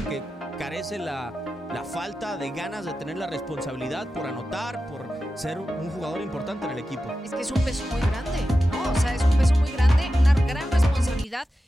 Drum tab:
CC |----------------|----------------|----------------|----------------|
HH |----------------|----------------|----------------|----------------|
SH |----------------|----------------|----------------|----------------|
CP |----------------|----------------|----------------|----------------|
BD |----------------|----------------|----------------|----------------|

CC |x---------------|----------------|
HH |-xox-xox-xox-xox|-xox-xox-xox-xox|
SH |xxxxxxxxxxxxxxxx|xxxxxxxxxxxxxxxx|
CP |----x-------x---|----x-------x---|
BD |o---o---o---o---|o---o---o---o---|